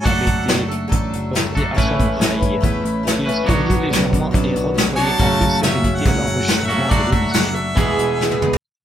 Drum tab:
HH |x-x-x-x-x-x-x-x-|x-x-x-x-x-x-x-x-|x-x-x-x-x-x-x-x-|x-x-x-x-x-x-x-x-|
SD |----o-------o---|----o-------o---|----o-------o---|----o-------o---|
T1 |----------------|----------------|----------------|----------------|
T2 |----------------|----------------|----------------|----------------|
FT |----------------|----------------|----------------|----------------|
BD |o-o-----o-----o-|o-o---o-o-------|o-o---o-o-------|o-o---o-o-------|

HH |x-x-x-x-x-x-----|
SD |----o-------o---|
T1 |-------------o--|
T2 |--------------o-|
FT |---------------o|
BD |o-o-----o-------|